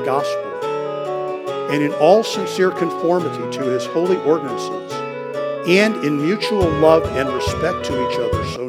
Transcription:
Already playing: bouzouki B2 G#3 E4 G#4
0.00 accordion B4
0.18 bouzouki B2 G#3 E4 G#4, accordion D5
0.42 accordion C#5
0.52 accordion B4
0.61 bouzouki D3 F#3 A3 D4, accordion A4
0.85 accordion G#4
1.05 bouzouki D3 F#3 A3 D4, accordion F#4
1.28 bouzouki F#3 A3 D4
1.43 bouzouki C#3, accordion F#4
1.48 bouzouki F#3 A3 G#4, accordion G#4
1.69 accordion B4
1.89 bouzouki C#3 F#3 A3 G#4, accordion D5
2.13 bouzouki F#3 A3 G#4, accordion C#5
2.22 accordion B4
2.32 bouzouki A2 E3 C#4 F#4, accordion A4
2.56 accordion G#4
2.70 accordion G#4
2.75 bouzouki A2 E3 C#4 F#4, accordion F#4
2.99 bouzouki E3 C#4 F#4
3.18 bouzouki B2 E3 B3 F#4, accordion G#4
3.41 accordion B4
3.57 accordion D5 E5
3.62 bouzouki B2 E3 B3 F#4
3.84 bouzouki E3 B3 F#4, accordion C#5
3.94 accordion B4
4.03 bouzouki A2 E3 C#4 F#4, accordion A4
4.27 accordion G#4
4.47 bouzouki A2 E3 C#4 F#4, accordion F#4
4.71 bouzouki E3 C#4 F#4
4.90 bouzouki C#3 B3 E4 A4, accordion A4
5.13 accordion B4
5.34 bouzouki C#3 B3 E4 A4, accordion D5
5.56 accordion C#5
5.66 accordion A4
5.76 bouzouki E3 B3 E4 G#4, accordion G#4
6.19 bouzouki E3 B3 E4 G#4
6.41 bouzouki B3 E4 G#4, harp B4, accordion B4, tin whistle B5
6.61 bouzouki B2 G#3 E4 G#4, harp C#5, accordion C#5, tin whistle C#6, bodhran
6.85 harp D5, accordion D5, tin whistle D6
7.00 accordion D5
7.04 bouzouki B2 G#3 E4 G#4, harp E5, accordion E5, tin whistle E6, bodhran
7.25 bouzouki E4 G#4, harp C#5, accordion C#5 D5, tin whistle C#6
7.30 bouzouki G#3
7.38 harp B4, accordion B4, tin whistle B5
7.47 bouzouki B2 D3 B3 F#4, harp D5, accordion D5, tin whistle D6, bodhran
7.59 accordion D5, harp D5
7.80 accordion B4, harp B4, tin whistle B5
7.90 bouzouki B2 D3 B3 F#4, accordion B4, harp B4, tin whistle B5, bodhran
8.13 bouzouki D3 B3 F#4, accordion B4, harp B4, tin whistle B5
8.19 harp B4
8.23 harp B4
8.33 bouzouki G#2 E3 B3 F#4, accordion C#5, harp C#5, tin whistle C#6, bodhran

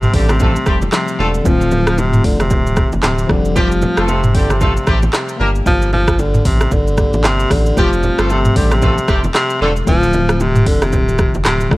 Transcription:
Already playing: tenor saxophone C3, tine electric piano F3 G3 A3 C4 G4
0.03 mid tom, shaker
0.14 sub bass A1, tenor saxophone D3, horn section G3 A3 C4 G4, kick, open hi-hat
0.29 tenor saxophone C3, cross-stick, low bongo, shaker
0.40 horn section A3 C4 F4 A4, kick, low conga, shaker
0.56 shaker
0.66 sub bass F1, horn section G3 A3 C4 G4, kick, cross-stick, shaker
0.82 low bongo, shaker
0.91 tenor saxophone C3, tine electric piano F3 G3 A3 C4 G4, cross-stick, clap, high bongo, shaker
1.08 shaker
1.19 sub bass E1, tenor saxophone D3, horn section A3 C4 F4 A4, low bongo
1.34 shaker
1.43 sub bass D1, tine electric piano D3 F3 A3 C4, tenor saxophone F3, kick, low conga, shaker
1.48 tine electric piano F4
1.61 shaker
1.71 low bongo, low conga, shaker
1.87 cross-stick, shaker
1.98 tenor saxophone C3, high bongo, shaker
2.13 mid tom, shaker
2.24 sub bass F1, tenor saxophone D3, kick, open hi-hat
2.40 tenor saxophone C3, cross-stick, low bongo, shaker
2.50 sub bass D1, kick, low conga, shaker
2.66 shaker
2.76 kick, cross-stick, shaker
2.92 sub bass F1, low bongo, shaker
3.03 sub bass D1, tenor saxophone C3, cross-stick, clap, high bongo, shaker
3.18 shaker
3.27 sub bass F1, tenor saxophone D3, tine electric piano F3 G3 A3 C4, kick, cross-stick, low bongo
3.32 tine electric piano G4
3.45 shaker
3.56 tenor saxophone F3, horn section G3 A3 C4 G4, kick, low conga, shaker
3.72 shaker
3.82 low bongo, low conga, shaker
3.97 sub bass F1, horn section A3 C4 F4 A4, cross-stick, shaker
4.08 tenor saxophone C3, high bongo, shaker
4.24 mid tom, shaker
4.35 sub bass G1, tenor saxophone D3, horn section G3 A3 C4 G4, kick, open hi-hat
4.50 tenor saxophone C3, cross-stick, low bongo, shaker
4.61 horn section A3 C4 F4 A4, kick, low conga, shaker
4.77 shaker
4.87 sub bass A1, horn section G3 A3 C4 G4, kick, cross-stick, shaker
5.03 low bongo, shaker
5.13 tenor saxophone C3, cross-stick, clap, high bongo, shaker
5.29 shaker
5.37 sub bass G1, tine electric piano A#3 D4, horn section A#3 D4 G4 A#4, low bongo
5.42 tine electric piano G4
5.55 shaker
5.66 sub bass G1, tenor saxophone F3, kick, low conga, shaker
5.82 shaker
5.93 tenor saxophone F3, low bongo, low conga
6.08 kick, cross-stick, shaker
6.19 tenor saxophone D3, high bongo, shaker
6.34 mid tom, shaker
6.45 sub bass A1, tenor saxophone C3, kick, open hi-hat, shaker
6.61 cross-stick, low bongo, shaker
6.71 sub bass G1, tenor saxophone D3, kick, low conga, shaker
6.87 shaker
6.97 tine electric piano A#3 D4 G4, kick, cross-stick, mid tom, shaker
7.13 sub bass A1, low bongo, shaker
7.24 sub bass G1, tenor saxophone C3, cross-stick, clap, high bongo, shaker
7.39 shaker
7.50 sub bass A1, tenor saxophone D3, kick, cross-stick, open hi-hat, low bongo, shaker
7.66 shaker
7.74 sub bass F1, tine electric piano F3 G3 A3 C4, tenor saxophone F3, horn section G3 A3 C4 G4, kick, low conga, shaker
7.79 tine electric piano G4
7.93 shaker
8.03 low bongo, low conga, shaker
8.18 sub bass G1, horn section A3 C4 F4 A4, cross-stick, shaker
8.29 tenor saxophone C3, high bongo, shaker
8.45 mid tom, shaker
8.56 sub bass A1, tenor saxophone D3, horn section G3 A3 C4 G4, kick, open hi-hat
8.71 tenor saxophone C3, cross-stick, low bongo, shaker
8.82 horn section A3 C4 F4 A4, kick, low conga, shaker
8.98 shaker
9.08 sub bass F1, horn section G3 A3 C4 G4, kick, cross-stick, shaker
9.24 low bongo, shaker
9.34 tenor saxophone C3, cross-stick, clap, high bongo, shaker
9.50 shaker
9.61 sub bass E1, tenor saxophone D3, horn section A3 C4 F4 A4, low bongo
9.76 shaker
9.85 sub bass D1, tine electric piano D3 F3 A3 C4, tenor saxophone F3, kick, low conga, shaker
9.90 tine electric piano F4
10.03 shaker
10.13 low bongo, low conga, shaker
10.29 cross-stick, shaker
10.40 tenor saxophone C3, high bongo, shaker
10.55 mid tom, shaker
10.66 sub bass F1, tenor saxophone D3, kick, open hi-hat
10.82 tenor saxophone C3, cross-stick, low bongo, shaker
10.92 sub bass D1, kick, low conga, shaker
11.08 shaker
11.18 kick, cross-stick, shaker
11.34 sub bass F1, low bongo, shaker
11.45 sub bass D1, tenor saxophone C3, cross-stick, clap, high bongo, shaker
11.60 shaker
11.69 sub bass F1, tine electric piano C3 F3 G3 A3, tenor saxophone D3, kick, cross-stick, low bongo

